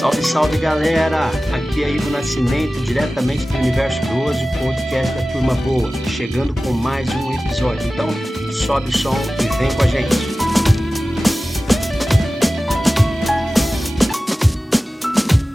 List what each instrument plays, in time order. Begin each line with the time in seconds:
Already playing: tonewheel organ G3 B3 D4 F#4
0.00 electric slide guitar D5
0.06 muted clean electric guitar stroke
0.15 electric slide guitar B4, closed hi-hat
0.20 fingered electric bass E3
0.32 electric slide guitar G4, muted clean electric guitar stroke
0.44 clean electric guitar E3 B3 D4 G4, tonewheel organ G3 B3 D4 F#4, kick, closed hi-hat
0.50 electric slide guitar B4
0.57 fingered electric bass D2, muted clean electric guitar stroke
0.66 tonewheel organ G3 B3 D4 F#4, electric slide guitar D5
0.70 muted clean electric guitar stroke, closed hi-hat
0.83 electric slide guitar B4
0.95 fingered electric bass E2, clean electric guitar E3 B3 D4 G4, snare, closed hi-hat
1.00 electric slide guitar G4
1.09 muted clean electric guitar stroke
1.17 electric slide guitar B4
1.21 open hi-hat
1.34 fingered electric bass D2, clean electric guitar B3 D4 G4, electric slide guitar D5, kick
1.47 fingered electric bass A1, clean electric guitar A2 G3 C4 E4, tonewheel organ G3 B3 C4 E4, kick, closed hi-hat
1.51 electric slide guitar A4
1.60 muted clean electric guitar stroke
1.69 electric slide guitar G4, kick, closed hi-hat
1.73 muted clean electric guitar stroke
1.84 fingered electric bass G1, clean electric guitar C4 E4, electric slide guitar G4
1.89 clean electric guitar G3
1.98 muted clean electric guitar stroke, snare, closed hi-hat
2.12 muted clean electric guitar stroke
2.23 fingered electric bass A1, closed hi-hat
2.37 muted clean electric guitar stroke
2.48 clean electric guitar A2 G3 C4 E4, tonewheel organ G3 B3 C4 E4, kick, closed hi-hat
2.62 fingered electric bass G1
2.74 tonewheel organ G3 B3 C4 G4, muted clean electric guitar stroke, closed hi-hat
2.86 fingered electric bass A1, snare
2.99 clean electric guitar A2 G3 C4 E4, snare, closed hi-hat
3.13 muted clean electric guitar stroke
3.25 fingered electric bass A1, open hi-hat
3.38 clean electric guitar C4 E4, kick
3.42 clean electric guitar G3
3.50 fingered electric bass E1, clean electric guitar E3 B3 D4 G4, tonewheel organ G3 B3 D4 F#4, kick, closed hi-hat
3.55 electric slide guitar E5
3.65 muted clean electric guitar stroke
3.76 muted clean electric guitar stroke, kick, closed hi-hat
3.88 fingered electric bass E2, clean electric guitar D4 G4
3.93 clean electric guitar B3
4.02 electric slide guitar E5, muted clean electric guitar stroke, snare, closed hi-hat
4.16 muted clean electric guitar stroke
4.27 fingered electric bass E2, closed hi-hat
4.31 electric slide guitar E5
4.41 muted clean electric guitar stroke
4.53 clean electric guitar E3 B3 D4 G4, tonewheel organ G3 B3 D4 F#4, kick, closed hi-hat
4.57 electric slide guitar E5
4.66 fingered electric bass D2, muted clean electric guitar stroke
4.78 tonewheel organ G3 B3 D4 F#4, muted clean electric guitar stroke, closed hi-hat
4.92 snare
5.03 fingered electric bass E1, clean electric guitar E3 B3, snare, closed hi-hat
5.07 clean electric guitar D4 G4
5.19 muted clean electric guitar stroke
5.29 open hi-hat
5.42 fingered electric bass D2, clean electric guitar D4 G4, kick
5.47 clean electric guitar B3
5.54 fingered electric bass D2, clean electric guitar E3 B3 D4, tonewheel organ G3 B3 D4 F#4, kick, closed hi-hat
5.58 clean electric guitar G4
5.80 muted clean electric guitar stroke, kick, closed hi-hat
5.94 fingered electric bass D2, clean electric guitar D4 G4
5.98 clean electric guitar B3
6.06 muted clean electric guitar stroke, snare, closed hi-hat
6.20 muted clean electric guitar stroke
6.30 fingered electric bass E1, closed hi-hat
6.44 muted clean electric guitar stroke, kick
6.56 clean electric guitar E3 B3 D4 G4, tonewheel organ G3 B3 D4 F#4, kick, closed hi-hat
6.70 fingered electric bass D2, muted clean electric guitar stroke
6.81 tonewheel organ G3 B3 D4 F#4, muted clean electric guitar stroke, closed hi-hat
6.95 fingered electric bass E1
7.07 clean electric guitar E3 B3 D4 G4, snare, closed hi-hat
7.12 electric slide guitar A5
7.21 muted clean electric guitar stroke
7.33 fingered electric bass E2, closed hi-hat
7.38 electric slide guitar G5
7.46 clean electric guitar B3 D4 G4, kick
7.51 electric slide guitar D5
7.58 fingered electric bass A1, clean electric guitar A2 G3 C4 E4, tonewheel organ G3 B3 C4 E4, kick, closed hi-hat
7.64 electric slide guitar A4
7.72 muted clean electric guitar stroke
7.78 electric slide guitar D5
7.84 muted clean electric guitar stroke, kick, closed hi-hat
7.90 electric slide guitar A4
7.97 fingered electric bass A2, clean electric guitar G3 C4 E4, snare
8.09 muted clean electric guitar stroke, snare, closed hi-hat
8.16 electric slide guitar A4
8.24 muted clean electric guitar stroke
8.34 fingered electric bass A2, closed hi-hat
8.49 muted clean electric guitar stroke
8.60 clean electric guitar A2 G3 C4 E4, tonewheel organ G3 B3 C4 E4, kick, closed hi-hat
8.74 fingered electric bass G1, muted clean electric guitar stroke
8.86 tonewheel organ G3 B3 C4 E4, muted clean electric guitar stroke, closed hi-hat
9.00 snare
9.11 fingered electric bass A1, clean electric guitar A2 G3 C4 E4, snare, closed hi-hat
9.16 electric slide guitar A4
9.26 electric slide guitar D5, muted clean electric guitar stroke
9.37 electric slide guitar E5, open hi-hat
9.50 fingered electric bass G1, clean electric guitar C4 E4, kick
9.55 clean electric guitar G3
9.63 fingered electric bass E1, clean electric guitar E3 B3 D4 G4, tonewheel organ G3 B3 D4 F#4, kick, closed hi-hat
9.77 muted clean electric guitar stroke
9.89 electric slide guitar D5, muted clean electric guitar stroke, kick, closed hi-hat
10.02 fingered electric bass D2, clean electric guitar B3 D4 G4
10.06 electric slide guitar B4
10.14 electric slide guitar A4, muted clean electric guitar stroke, snare, closed hi-hat
10.28 muted clean electric guitar stroke
10.40 fingered electric bass E1, electric slide guitar E4, closed hi-hat
10.53 muted clean electric guitar stroke
10.65 clean electric guitar E3 B3 D4 G4, tonewheel organ G3 B3 D4 F#4, kick, closed hi-hat
10.78 fingered electric bass D2, muted clean electric guitar stroke
10.91 tonewheel organ G3 B3 D4 F#4, muted clean electric guitar stroke, snare, closed hi-hat
11.05 fingered electric bass E1
11.17 clean electric guitar E3 B3 D4 G4, snare, closed hi-hat
11.31 muted clean electric guitar stroke
11.43 fingered electric bass E1, open hi-hat
11.56 clean electric guitar B3 D4 G4, kick
11.67 fingered electric bass E1, clean electric guitar E3 B3 D4 G4, tonewheel organ G3 B3 D4 F#4, kick, closed hi-hat
11.73 electric slide guitar E5
11.81 muted clean electric guitar stroke
11.90 electric slide guitar D5, muted clean electric guitar stroke, kick, closed hi-hat
12.07 fingered electric bass E2, clean electric guitar B3 D4 G4, electric slide guitar E5
12.19 muted clean electric guitar stroke, snare, closed hi-hat
12.24 electric slide guitar D5
12.34 muted clean electric guitar stroke
12.41 electric slide guitar E5
12.45 fingered electric bass E2, closed hi-hat
12.58 electric slide guitar D5, muted clean electric guitar stroke
12.70 clean electric guitar E3 B3 D4 G4, tonewheel organ G3 B3 D4 F#4, kick, closed hi-hat
12.75 electric slide guitar E5
12.84 fingered electric bass D2, muted clean electric guitar stroke
12.96 tonewheel organ G3 B3 D4 F#4, muted clean electric guitar stroke, snare, closed hi-hat
13.21 fingered electric bass E1, clean electric guitar E3 B3 D4 G4, snare, closed hi-hat
13.35 muted clean electric guitar stroke
13.47 open hi-hat
13.59 fingered electric bass D2, clean electric guitar D4 G4, kick
13.64 clean electric guitar B3
13.72 fingered electric bass D2, clean electric guitar E3 B3 D4 G4, tonewheel organ G3 B3 D4 F#4, kick, closed hi-hat
13.86 muted clean electric guitar stroke
13.97 muted clean electric guitar stroke, kick, closed hi-hat